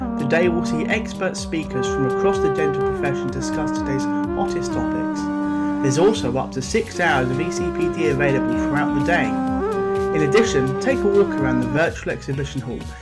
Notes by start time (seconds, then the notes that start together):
Already playing: G3
0.05 A#3
1.73 G4
2.99 F4
3.33 F4
3.40 D#4
3.83 D4
4.27 F4
4.70 D#4
5.13 D4
6.93 G3 F4
8.27 D#4
8.72 D4
9.09 D4
9.17 C4
9.61 G4
9.67 A4
9.73 G4
10.81 G4
10.86 F4
11.29 D#4
11.63 D#4
11.70 D4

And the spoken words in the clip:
the day will see expert speakers from across the dental profession discuss today's hottest topics. There's also up to six hours of ECPD available throughout the day. In addition, take a walk around the virtual exhibition hall